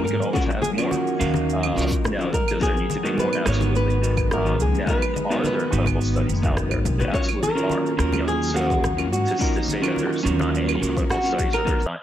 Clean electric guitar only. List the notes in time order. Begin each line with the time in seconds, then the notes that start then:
0.34 C#4 F4 F#4 A#4
0.78 C#4 F4 F#4 A#4
1.19 C#4 F#4 A#4 F5
1.76 C#4 F4 F#4 A#4
2.18 C#4 F4 F#4 A#4
2.60 B3 D#4 F#4 A#4
3.03 B3 D#4 F#4 A#4
3.45 B3 D#4 F#4 A#4
4.02 B3 D#4 F#4 A#4
4.45 B3 D#4 F#4 A#4
4.86 B3 D#4 F#4 A#4
5.30 B3 D#4 F#4 A#4
5.72 B3 D#4 F#4 B4
6.42 B3 D#4 F#4 A#4
6.99 B3 D#4 F#4 B4
7.13 C#4 F4 F#4 A#4
7.55 C#4 F4 F#4 A#4
7.97 C#4 F4 F#4 A#4
8.53 C#4 F#4 A#4 F5
8.97 C#4 F4 F#4 A#4
9.39 C#4 F4 F#4 A#4
9.82 C#4 F4 F#4 A#4
10.23 C#4 F4 F#4 A#4
10.81 C#4 F4 F#4 A#4
11.23 C#4 F4 F#4 A#4
11.65 B3 D#4 F#4 A#4